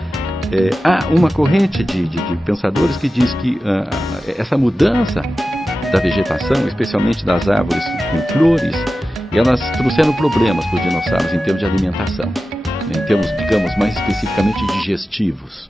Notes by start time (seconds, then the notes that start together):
0.00 E2
0.13 D#2 F3 C4 D4 A4, kick, closed hi-hat
0.24 F#3 C#4 D#4 A#4
0.29 muted clean electric guitar stroke
0.43 G#3, kick, closed hi-hat
0.57 G#2 A#3, muted clean electric guitar stroke
0.72 muted clean electric guitar stroke, snare, closed hi-hat
0.88 C#4, muted fingered electric bass stroke
1.01 F#2 F#3 C#4 D#4 C#5, muted clean electric guitar stroke, kick, closed hi-hat
1.16 A#3, muted clean electric guitar stroke, snare
1.30 F#2, muted clean electric guitar stroke, kick, closed hi-hat
1.45 F#3 G#3 C#4 D#4 A#4
1.59 muted clean electric guitar stroke, snare, closed hi-hat
1.75 A#2 A#3, muted clean electric guitar stroke, kick
1.88 snare, closed hi-hat
2.04 D#3, muted clean electric guitar stroke
2.17 F#3 G#3 C#4 D#4 A#4, closed hi-hat
2.33 E2, muted clean electric guitar stroke
2.75 D#2 F#3 C#4 D#4 A#4, kick, snare, crash
3.20 D#2 F#3 C#4 D#4 C#5, kick, snare
3.92 D#2 F#3 C#4 D#4 A#4, kick, snare, crash
4.79 G#1, muted clean electric guitar stroke, kick, closed hi-hat
4.94 F#3 B3 D#4 A#4, muted clean electric guitar stroke
5.09 G#3, muted clean electric guitar stroke, kick, closed hi-hat
5.24 C#2 B3, muted clean electric guitar stroke
5.38 G#5, snare, closed hi-hat
5.53 C#4, muted clean electric guitar stroke, muted fingered electric bass stroke
5.67 B1 F#3 B3 D#4 B4 F#5, muted clean electric guitar stroke, kick, closed hi-hat
5.82 B3 D#5, muted clean electric guitar stroke, snare
5.96 B1, muted clean electric guitar stroke, kick, closed hi-hat
6.11 F#3 G#3 B3 D#4 B4
6.25 C#5, muted clean electric guitar stroke, snare, closed hi-hat
6.40 D#2 B3 B4, muted clean electric guitar stroke, kick
6.54 muted clean electric guitar stroke, snare, closed hi-hat
6.70 G#2, muted clean electric guitar stroke
6.83 G#3, closed hi-hat
6.99 A1 F#3 B3 D#4 A#4
7.12 G#1, muted clean electric guitar stroke, closed hi-hat
7.28 F#3 B3 D#4 A#4, muted clean electric guitar stroke
7.41 G#3, muted clean electric guitar stroke, kick, closed hi-hat
7.57 B1 B3, muted clean electric guitar stroke
7.70 F#5, snare, closed hi-hat
7.86 C#4, muted clean electric guitar stroke, muted fingered electric bass stroke
7.99 B1 F#3 B3 D#4 B4 D#5, muted clean electric guitar stroke, kick, closed hi-hat
8.14 B3 D5, muted clean electric guitar stroke, snare
8.29 F#3 G#3 B3 D#4 A#4, muted fingered electric bass stroke, closed hi-hat
8.44 G#1, muted clean electric guitar stroke
8.57 C#5, muted clean electric guitar stroke, snare, closed hi-hat
8.72 G#1 F#3 B3 D#4 A#4 B4, kick
8.87 muted fingered electric bass stroke, muted clean electric guitar stroke, snare, closed hi-hat
9.02 B1, muted clean electric guitar stroke, kick
9.16 G#3, closed hi-hat
9.32 E2 F#3 B3 D#4 A#4
9.45 D#2 D#5, kick, closed hi-hat
9.60 A#3 C#4 F#4 A#4 F#5, muted clean electric guitar stroke
9.74 G#3, muted clean electric guitar stroke, kick, closed hi-hat
9.89 G#2 A#3 G#5, muted clean electric guitar stroke
10.03 snare, closed hi-hat
10.18 C#4 A#5, muted clean electric guitar stroke, muted fingered electric bass stroke
10.32 F#2 A#3 C#4 F#4 C#5, muted clean electric guitar stroke, kick, closed hi-hat
10.48 A#3 G#5, muted clean electric guitar stroke, snare
10.61 F#2, muted clean electric guitar stroke, kick, closed hi-hat
10.76 G#3 A#3 C#4 F#4 C#5 F#5
10.91 muted clean electric guitar stroke, snare, closed hi-hat
11.06 A#2 A#3 C#5, muted clean electric guitar stroke, kick
11.20 muted clean electric guitar stroke, snare, closed hi-hat
11.36 D#3, muted clean electric guitar stroke
11.49 G#3, closed hi-hat
11.64 E2 A#3 C#4 F#4 A#4
11.78 D#2, closed hi-hat
11.93 A#3 C#4 F#4 A#4, muted clean electric guitar stroke
12.07 G#3, kick, closed hi-hat
12.22 F#2 A#3, muted clean electric guitar stroke
12.36 snare, closed hi-hat
12.52 C#4, muted fingered electric bass stroke, muted clean electric guitar stroke
12.65 F#2 A#3 C#4 F#4 C#5, muted clean electric guitar stroke, kick, closed hi-hat
12.81 A#3, muted clean electric guitar stroke, snare
12.94 D#3 G#3 C#5, muted clean electric guitar stroke, closed hi-hat
13.09 A#3 C#4 F#4 C#5 D5, muted clean electric guitar stroke
13.23 D#3, muted clean electric guitar stroke, kick, snare, closed hi-hat
13.38 D#2 A#3 D#5, muted clean electric guitar stroke, kick
13.52 muted clean electric guitar stroke, snare, closed hi-hat
13.66 B1 F#5, muted clean electric guitar stroke, high tom
13.81 A#1 G#3, mid tom, open hi-hat
13.95 A1 A#3 C#4 F#4 A#4 F#5, floor tom
14.10 G#1, kick, crash
14.25 F#3 B3 D#4 A#4 G#5, muted clean electric guitar stroke
14.39 G#3, muted clean electric guitar stroke, kick, closed hi-hat
14.53 C#2 B3 B5, muted clean electric guitar stroke
14.69 snare, closed hi-hat